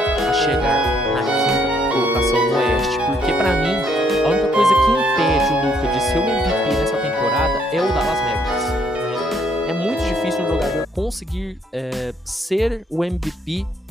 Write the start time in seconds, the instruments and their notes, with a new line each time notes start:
Already playing: harpsichord G#3 E4 G#4, bassoon G#3, flute G#4, violin E5
0.18 harpsichord E3, bassoon E3, violin F#5
0.39 harpsichord D#3, bassoon D#3
0.61 bassoon C#3, harpsichord C#3, flute B4, violin G#5
0.83 harpsichord B2, bassoon B2
1.05 bassoon A2, harpsichord A2
1.21 harpsichord A#3 E4 F#4
1.26 harpsichord C#3, bassoon C#3, flute A#4, violin F#5
1.69 violin A#5
1.91 harpsichord A#2, bassoon A#2, flute F#4, violin C#6
2.35 violin B5
2.51 harpsichord B3 D#4 F#4
2.55 harpsichord B2, bassoon B2, violin A5
2.99 violin G#5
3.21 harpsichord C#3, bassoon C#3, flute F#4, violin F#5
3.65 violin E5
3.82 harpsichord C4 F#4 G#4
3.87 harpsichord D#3, bassoon D#3, flute G#4, violin D#5
4.31 violin F#5
4.53 harpsichord C3, bassoon C3, flute C5, violin C6
4.97 violin A5
5.15 harpsichord C#4 E4 G#4, flute C#5, violin G#5
5.19 harpsichord C#3, bassoon C#3
5.63 violin F#5
5.84 bassoon B2, harpsichord B2, flute E5, violin G#5
6.27 violin F#5
6.46 harpsichord C#4 F#4 A4, violin E5
6.50 harpsichord A2, bassoon A2, flute C#5
6.94 violin F#5
7.15 harpsichord C#3, bassoon C#3, violin B5
7.59 violin A5
7.77 harpsichord B3 E4 G#4
7.82 harpsichord B2, bassoon B2, flute B4, violin G#5
8.44 harpsichord B3 D#4 A4
8.49 bassoon B2, harpsichord B2, flute A4, violin F#5
8.95 violin D#5
9.15 bassoon E2, harpsichord B3 E4 G#4, violin E5
9.19 harpsichord E2, flute G#4
9.89 harpsichord G#2, bassoon G#2, flute E4
10.37 flute G#4
10.59 bassoon B2, harpsichord B2, flute C#5